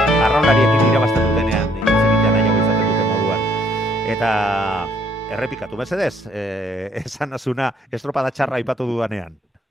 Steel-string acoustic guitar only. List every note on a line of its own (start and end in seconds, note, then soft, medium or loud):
0.07 0.19 E3 medium
0.07 0.19 A3 medium
0.07 0.19 D4 medium
0.07 0.19 E4 medium
0.07 0.19 A4 medium
0.43 0.65 C#3 medium
0.43 0.66 E3 medium
0.43 0.66 A3 medium
0.43 0.66 C#4 medium
0.43 0.66 G#4 medium
0.79 0.91 C#3 medium
0.79 0.91 E3 medium
0.79 0.91 A3 medium
0.79 0.92 C#4 medium
0.79 0.92 G#4 medium
1.15 1.38 C#3 medium
1.15 1.38 E3 medium
1.15 1.38 A3 medium
1.15 1.38 C#4 soft
1.15 1.38 G#4 medium
1.51 1.63 C#3 medium
1.51 1.64 E3 medium
1.51 1.64 A3 medium
1.51 1.64 C#4 medium
1.51 1.64 G#4 medium
1.86 6.26 A2 medium
1.86 6.27 C#3 medium
1.86 6.27 E3 medium
1.86 6.27 A3 medium
1.86 6.28 C#4 medium